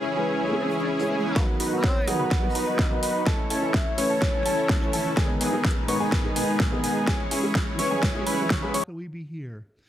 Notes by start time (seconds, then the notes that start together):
Already playing: E3 C#4 E4 G#4
0.16 E3 G#3 C#4 B4
0.52 E3 G#3 C#4 G#4
1.00 E3 G#3 C#4 G#4
1.35 D#3 F#3 B3 D#4 F#4 B4 B5, kick, snare
1.60 D#4 F#4 B4 B5, open hi-hat
1.71 D#3 F#3 B3 F#4
1.84 C#5, kick, snare
2.07 D#3 F#3 B3 D#4 F#4 G#4 D#5 F#5 D#6, open hi-hat
2.19 D#4 F#4 B4 B5
2.31 kick, snare
2.43 D#3 F#3 B3 F#4
2.55 D#4 F#4 B4 B5, open hi-hat
2.67 D#5
2.79 kick, snare
2.90 D#3 F#3 B3 F#4
3.03 D#4 F#4 B4 D#5 B5, open hi-hat
3.26 E3 A3 C#4 E4 A4 C#5 A5, kick, snare
3.50 C#4 E4 A4 A5, open hi-hat
3.62 E3 A3 C#4 A4
3.74 E5, kick, snare
3.97 E3 A3 C#4 E4 B4 C#5 C#6, open hi-hat
4.10 C#4 E4 A4 A5
4.22 kick, snare
4.33 E3 A3 C#4 A4
4.45 C#4 E4 A4 A5, open hi-hat
4.69 kick, snare
4.81 E3 A3 C#4 A4
4.93 C#4 E4 A4 A5, open hi-hat
5.16 D#3 G#3 B3 D#4 G#4 B4 G#5, kick, snare
5.41 B3 D#4 G#4 G#5, open hi-hat
5.52 D#3 G#3 B3 G#4
5.65 kick, snare
5.88 D#3 G#3 B3 D#4 B4 C#5 C#6, open hi-hat
6.00 B3 D#4 G#4 G#5
6.12 kick, snare
6.24 D#3 G#3 B3 G#4
6.36 B3 D#4 G#4 G#5, open hi-hat
6.60 kick, snare
6.71 D#3 G#3 B3 G#4
6.84 B3 D#4 G#4 G#5, open hi-hat
7.07 E3 G#3 C#4 E4 G#4 C#5 G#5, kick, snare
7.31 C#4 E4 G#4 G#5, open hi-hat
7.43 E3 G#3 C#4 G#4
7.55 kick, snare
7.78 E3 G#3 C#4 E4 B4 C#5 C#6, open hi-hat
7.91 C#4 E4 G#4 G#5
8.03 kick, snare
8.14 E3 G#3 C#4 G#4
8.26 C#4 E4 B4 B5, open hi-hat
8.50 C#6, kick, snare
8.62 E3 G#3 C#4 E4 G#4 B4 B5
8.74 C#4 E4 C#5 C#6, open hi-hat